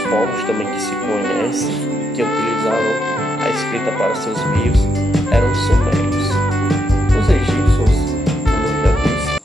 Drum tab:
HH |----------------|----------------|----------------|x-x-x-x-x-x-x-x-|
SD |----------------|----------------|------------o---|----o---o---o---|
T1 |----------------|----------------|-------------o--|----------------|
T2 |----------------|----------------|--------------o-|----------------|
FT |----------------|----------------|---------------o|----------------|
BD |----------------|----------------|----------------|o-----o---o-----|

HH |x-x-x-x-x-x-x-x-|x-x-x-x-x-x-x-x-|
SD |----o-------o---|----o-------o---|
T1 |----------------|----------------|
T2 |----------------|----------------|
FT |----------------|----------------|
BD |------o-o-o---o-|o-----o---o-----|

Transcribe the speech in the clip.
povos também que se conhecem, que utilizaram a escrita para seus meios, eram os sumérios. Os egípcios, como eu já disse,